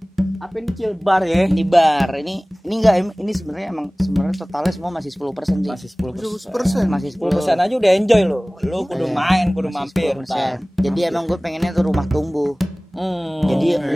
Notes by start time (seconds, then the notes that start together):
0.02 high conga
0.18 high conga
0.35 high conga
0.52 high conga
0.68 high conga
0.84 high conga
1.01 high conga
1.18 high conga
1.34 high conga
1.51 high conga
1.68 high conga
1.84 high conga
2.00 high conga
2.17 high conga
2.34 high conga
2.51 high conga
2.67 high conga
2.84 high conga
3.01 high conga
3.18 high conga
3.35 high conga
3.51 high conga
3.68 high conga
3.84 high conga
4.00 high conga
4.16 high conga
4.33 high conga
4.50 high conga
4.66 high conga
4.84 high conga
5.00 high conga
5.16 high conga
5.32 high conga
5.48 high conga
5.65 high conga
5.82 high conga
5.99 high conga
6.16 high conga
6.32 high conga
6.48 high conga
6.65 high conga
6.82 high conga
6.99 high conga
7.15 high conga
7.31 high conga
7.48 high conga
7.64 high conga
7.81 high conga
7.98 high conga
8.14 high conga
8.31 high conga
8.47 high conga
8.63 high conga
8.81 high conga
8.97 high conga
9.14 high conga
9.30 high conga
9.47 high conga
9.64 high conga
9.80 high conga
9.96 high conga
10.12 high conga
10.29 high conga
10.45 high conga
10.62 high conga
10.78 high conga
10.95 high conga
11.12 high conga
11.29 high conga
11.45 high conga
11.62 high conga
11.78 high conga
11.94 low conga
12.11 low conga
12.28 high conga
12.45 high conga
12.61 high conga
12.77 high conga
12.94 high conga
13.10 high conga
13.27 high conga
13.43 high conga
13.60 high conga
13.77 high conga